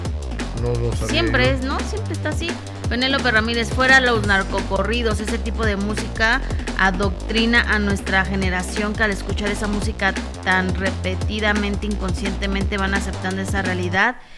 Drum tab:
CC |--------------------------------|--------------------------------|--------------------------------|x-------------------------------|
HH |x---x-x-x---x-x-x---x-x-x---x---|x---x---x-x-x-x-x---x---x---x---|x---x-x-x---x-x-x-x-x-xxx---x-x-|x---x---x-x-x-x-x---x---x---x---|
SD |------o-o---------o---o-o-o---o-|------o-o---------o---o-o-----o-|------o-o-o---------o-ooo-o-o-o-|------o-o---------o---o-o-----o-|
T1 |--------------------------------|--------------------------------|------------------------o-o-----|--------------------------------|
T2 |--------------------------------|--------------------------------|------------------------------o-|--------------------------------|
BD |o-----------o-------o-----------|o-------------------o-----------|o-----------o-------o-----------|o-------------------o-----------|

CC |--------------------------------|--------------------------------|--------------------------------|--------------------------------|
HH |x---x-x-x---x-x-x---x-x-x---x---|x---x---x-x-x-x-x---x---x---x---|x---x-x-x---x-x-x---x-x-x-x-x-x-|x---x---x-x-x-x-x---x---x---x---|
SD |------o-o---------o---o-o-o---o-|------o-o---------o---o-o-----o-|------o-o---------o---o-o-o-o-o-|------o-o---------o---o-o-----o-|
T1 |--------------------------------|--------------------------------|--------------------------------|--------------------------------|
T2 |--------------------------------|--------------------------------|--------------------------------|--------------------------------|
BD |o-----------o-------o-----------|o-------------------o-----------|o-----------o-------o-----------|o-------------------o-----------|

CC |--------------------------------|--------------------------------|
HH |x---x-x-x---x-x-x---x-x-x---x---|x---x---x-x-x-x-x---x---x---x---|
SD |------o-o---------o---o-o-o---o-|------o-o---o---------o-o-----o-|
T1 |--------------------------------|--------------------------------|
T2 |--------------------------------|--------------------------------|
BD |o-----------o-------o-----------|o-------------------o-----------|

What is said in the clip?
No lo sabía. Siempre yo. es, ¿no? Siempre está así. Penélope Ramírez, fuera los narcocorridos, ese tipo de música adoctrina a nuestra generación que al escuchar esa música tan repetidamente, inconscientemente van aceptando esa realidad